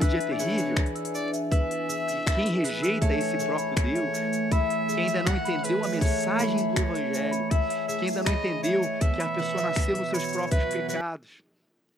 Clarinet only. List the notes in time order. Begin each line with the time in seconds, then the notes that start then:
0.01 B4
0.32 D5
0.39 C#5
1.14 D5
1.52 E5
2.64 B4
3.01 C#5
3.77 C#5
4.52 E5
5.27 F#5
5.64 B4
6.01 C#5
6.76 C#5
7.51 E5
7.88 E5
8.26 D#5
8.63 C#5
9.01 E5
10.14 C#5
10.51 B4
10.89 B4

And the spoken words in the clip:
um dia terrível porque quem rejeita esse próprio Deus, que ainda não entendeu a mensagem do Evangelho, que ainda não entendeu que a pessoa nasceu nos seus próprios pecados,